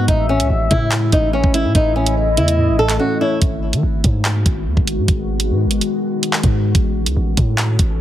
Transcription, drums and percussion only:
0.08 kick, closed hi-hat
0.40 closed hi-hat
0.71 kick, closed hi-hat
0.92 clap, closed hi-hat
1.12 kick, closed hi-hat
1.44 kick
1.54 closed hi-hat
1.75 kick, closed hi-hat
2.06 closed hi-hat
2.37 closed hi-hat
2.48 closed hi-hat
2.89 clap, closed hi-hat
3.42 kick, closed hi-hat
3.73 closed hi-hat
4.04 kick, closed hi-hat
4.25 clap, closed hi-hat
4.46 kick, closed hi-hat
4.77 kick
4.87 closed hi-hat
5.08 kick, closed hi-hat
5.40 closed hi-hat
5.71 closed hi-hat
5.81 closed hi-hat
6.23 closed hi-hat
6.33 clap
6.43 kick, closed hi-hat
6.75 kick, closed hi-hat
7.06 closed hi-hat
7.37 kick, closed hi-hat
7.58 clap, closed hi-hat
7.79 kick, closed hi-hat

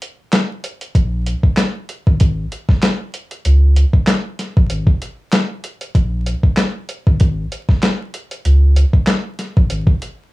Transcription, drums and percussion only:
0.02 closed hi-hat
0.32 snare, clap, closed hi-hat
0.64 closed hi-hat
0.81 closed hi-hat
0.95 kick, closed hi-hat
1.26 closed hi-hat
1.43 kick
1.57 snare, clap, closed hi-hat
1.89 closed hi-hat
2.07 kick
2.20 kick, closed hi-hat
2.52 closed hi-hat
2.69 kick, snare
2.82 snare, clap, closed hi-hat
3.14 closed hi-hat
3.31 closed hi-hat
3.45 closed hi-hat
3.76 closed hi-hat
3.93 kick
4.07 snare, clap, closed hi-hat
4.39 snare, closed hi-hat
4.57 kick
4.70 closed hi-hat
4.87 kick
5.02 closed hi-hat
5.32 snare, clap, closed hi-hat
5.64 closed hi-hat
5.81 closed hi-hat
5.95 kick, closed hi-hat
6.26 closed hi-hat
6.43 kick
6.57 snare, clap, closed hi-hat
6.89 closed hi-hat
7.07 kick
7.20 kick, closed hi-hat
7.52 closed hi-hat
7.69 kick, snare
7.82 snare, clap, closed hi-hat
8.14 closed hi-hat
8.31 closed hi-hat
8.45 closed hi-hat
8.76 closed hi-hat
8.93 kick
9.07 snare, clap, closed hi-hat
9.39 snare, closed hi-hat
9.57 kick
9.70 closed hi-hat
9.87 kick
10.02 closed hi-hat

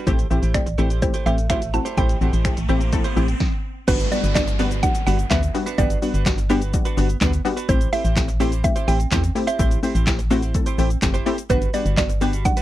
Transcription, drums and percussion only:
0.07 kick, closed hi-hat, shaker
0.19 closed hi-hat, shaker
0.31 shaker
0.43 closed hi-hat, shaker
0.54 finger snap, kick, closed hi-hat, shaker
0.67 closed hi-hat, shaker
0.78 shaker
0.90 closed hi-hat, shaker
1.02 kick, closed hi-hat, shaker
1.14 closed hi-hat, shaker
1.26 shaker
1.38 closed hi-hat, shaker
1.50 finger snap, kick, closed hi-hat, shaker
1.62 closed hi-hat, shaker
1.74 shaker
1.86 closed hi-hat, shaker
1.97 kick, closed hi-hat, shaker
2.09 closed hi-hat, shaker
2.21 shaker
2.33 closed hi-hat, shaker
2.45 finger snap, kick, closed hi-hat, shaker
2.57 closed hi-hat, shaker
2.69 shaker
2.81 closed hi-hat, shaker
2.92 kick, closed hi-hat, shaker
3.04 closed hi-hat, shaker
3.17 shaker
3.28 closed hi-hat, shaker
3.40 kick, snare
3.88 kick, closed hi-hat, crash, shaker
4.00 closed hi-hat, shaker
4.12 open hi-hat, shaker
4.24 closed hi-hat, shaker
4.35 kick, snare, clap, closed hi-hat, shaker
4.47 closed hi-hat, shaker
4.59 open hi-hat, shaker
4.71 closed hi-hat, shaker
4.83 kick, closed hi-hat, shaker
4.95 closed hi-hat, shaker
5.07 open hi-hat, shaker
5.19 closed hi-hat, shaker
5.31 kick, snare, clap, closed hi-hat, shaker
5.43 closed hi-hat, shaker
5.55 open hi-hat, shaker
5.67 closed hi-hat, shaker
5.78 kick, closed hi-hat, shaker
5.90 closed hi-hat, shaker
6.02 open hi-hat, shaker
6.14 closed hi-hat, shaker
6.26 kick, snare, clap, closed hi-hat, shaker
6.38 closed hi-hat, shaker
6.50 open hi-hat, shaker
6.62 closed hi-hat, shaker
6.74 kick, closed hi-hat, shaker
6.85 closed hi-hat, shaker
6.97 open hi-hat, shaker
7.09 closed hi-hat, shaker
7.21 kick, snare, clap, closed hi-hat, shaker
7.33 closed hi-hat, shaker
7.45 open hi-hat, shaker
7.57 closed hi-hat, shaker
7.69 kick, closed hi-hat, shaker
7.81 closed hi-hat, shaker
7.93 open hi-hat, shaker
8.05 closed hi-hat, shaker
8.16 kick, snare, clap, closed hi-hat, shaker
8.28 closed hi-hat, shaker
8.40 open hi-hat, shaker
8.52 closed hi-hat, shaker
8.64 kick, closed hi-hat, shaker
8.76 closed hi-hat, shaker
8.88 open hi-hat, shaker
9.00 closed hi-hat, shaker
9.11 kick, snare, clap, closed hi-hat, shaker
9.24 closed hi-hat, shaker
9.36 open hi-hat, shaker
9.48 closed hi-hat, shaker
9.59 kick, closed hi-hat, shaker
9.71 closed hi-hat, shaker
9.83 open hi-hat, shaker
9.95 closed hi-hat, shaker
10.07 kick, snare, clap, closed hi-hat, shaker
10.19 closed hi-hat, shaker
10.31 open hi-hat, shaker
10.43 closed hi-hat, shaker
10.54 kick, closed hi-hat, shaker
10.66 closed hi-hat, shaker
10.78 open hi-hat, shaker
10.90 closed hi-hat, shaker
11.02 kick, snare, clap, closed hi-hat, shaker
11.14 closed hi-hat, shaker
11.26 open hi-hat, shaker
11.38 closed hi-hat, shaker
11.50 kick, closed hi-hat, shaker
11.62 closed hi-hat, shaker
11.74 open hi-hat, shaker
11.86 closed hi-hat, shaker
11.97 kick, snare, clap, closed hi-hat, shaker
12.09 closed hi-hat, shaker
12.21 open hi-hat, shaker
12.33 closed hi-hat, shaker
12.45 kick, closed hi-hat, shaker
12.57 closed hi-hat, shaker

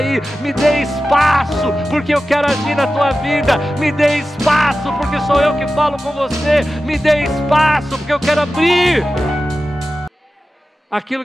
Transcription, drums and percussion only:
0.24 snare, closed hi-hat
0.57 snare, closed hi-hat
0.89 closed hi-hat
1.21 closed hi-hat
1.52 kick, closed hi-hat
1.85 closed hi-hat
2.16 closed hi-hat
2.48 snare, closed hi-hat
2.80 closed hi-hat
3.11 kick, closed hi-hat
3.43 kick, closed hi-hat
3.77 closed hi-hat
4.08 snare, closed hi-hat
4.40 snare, closed hi-hat
4.71 closed hi-hat
5.03 kick, closed hi-hat
5.35 kick, closed hi-hat
5.68 closed hi-hat
5.98 closed hi-hat
6.31 snare, closed hi-hat
6.62 closed hi-hat
6.94 kick, closed hi-hat
7.26 kick, closed hi-hat
7.59 closed hi-hat
7.90 snare, closed hi-hat
8.22 snare, closed hi-hat
8.54 closed hi-hat
8.86 closed hi-hat
9.17 kick, closed hi-hat
9.50 closed hi-hat
9.81 closed hi-hat

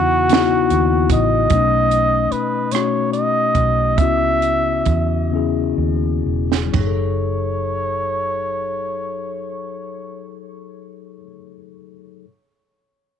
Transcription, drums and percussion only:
0.29 snare, closed hi-hat
0.70 closed hi-hat
1.10 kick, closed hi-hat
1.50 kick, closed hi-hat
1.91 closed hi-hat
2.32 closed hi-hat
2.72 cross-stick, closed hi-hat
3.13 closed hi-hat
3.55 kick, closed hi-hat
3.98 kick, closed hi-hat
4.42 closed hi-hat
4.86 kick, closed hi-hat
6.52 snare
6.74 kick, floor tom, splash

